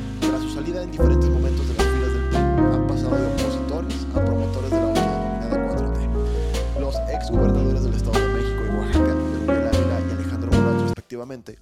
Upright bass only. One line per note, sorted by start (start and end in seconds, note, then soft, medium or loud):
0.00 0.96 G#1 medium
1.00 1.75 C#2 medium
1.79 2.54 C2 medium
2.58 3.33 G#1 medium
3.36 4.11 C#2 medium
4.15 5.70 F#1 medium
5.73 7.30 A#1 medium
7.34 8.89 G#1 medium
8.92 9.68 D#2 medium
9.72 10.47 F2 medium
10.52 10.94 G2 medium